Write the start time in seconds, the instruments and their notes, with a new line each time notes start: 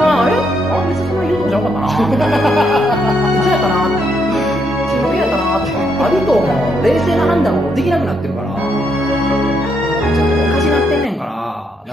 Already playing: harp F#2 C#4 F#4 C#5, viola section F#4
0.00 double bass section F#1, grand piano F#2, cello section F#2, viola section C#4, clarinet D#4, french horn section D#4, violin section D#5 D#6, flute D#5
0.73 clarinet C#4, french horn section C#4, grand piano F#4 C#5, violin section C#5 C#6, flute C#5
1.10 clarinet B3, french horn section B3, violin section B4 B5, flute B4
1.29 harp G#2
1.34 harp B3
1.38 harp D#4
1.43 harp G#4
1.47 double bass section G#1, grand piano G#2, cello section G#2, viola section B3 D#4
2.19 grand piano D#4 G#4, clarinet G#4, french horn section G#4, violin section G#5 G#6, flute G#5
2.75 harp C#3
2.79 harp C#4
2.83 harp E4
2.88 viola section G#3 E4, clarinet F#4, french horn section F#4, harp G#4
2.92 grand piano C#2, double bass section C#2, cello section C#3, flute F#5, violin section F#5 F#6
3.63 grand piano G#2
3.98 clarinet E4, french horn section E4, flute E5, violin section E5 E6
4.33 clarinet C#4, grand piano C#4 E4 G#4, french horn section C#4, flute C#5, violin section C#5 C#6
5.04 clarinet E4, french horn section E4, flute E5, violin section E5 E6
5.59 harp F#2
5.63 harp C#4
5.67 harp F#4
5.72 grand piano F#2, cello section F#2, clarinet C#4, viola section C#4 F#4, harp C#5, flute C#5, violin section C#5
5.76 double bass section F#1, french horn section C#4, violin section C#6
6.45 grand piano C#3, french horn section B3, clarinet B3, violin section B4 B5, flute B4
6.81 french horn section A#3, clarinet A#3, flute A#4, violin section A#4 A#5
7.16 grand piano C#4 F#4 A#4
8.39 harp C#3
8.44 harp C#4
8.48 harp E4
8.53 double bass section C#2, grand piano C#2, cello section C#2, clarinet C#4, harp G#4, flute C#5, violin section C#6
8.57 viola section C#3 E4, french horn section C#4, violin section C#5
8.76 viola section E3
8.93 viola section G#3
9.11 viola section E3
9.30 viola section C#3, grand piano E4 G#4
9.47 viola section E3
9.64 viola section G#3, clarinet A#4, french horn section A#4, flute A#5, violin section A#5 A#6
9.83 harp D#3, viola section E3
9.87 harp B3
9.92 harp F#4
9.96 viola section F#4, clarinet G#4, harp B4
10.00 cello section D#2, double bass section D#2, grand piano D#2, viola section D#3, french horn section G#4, violin section G#5 G#6, flute G#5
10.18 viola section F#3
10.35 viola section B3
10.53 viola section F#3
10.69 viola section D#3, grand piano F#4 B4
10.87 viola section F#3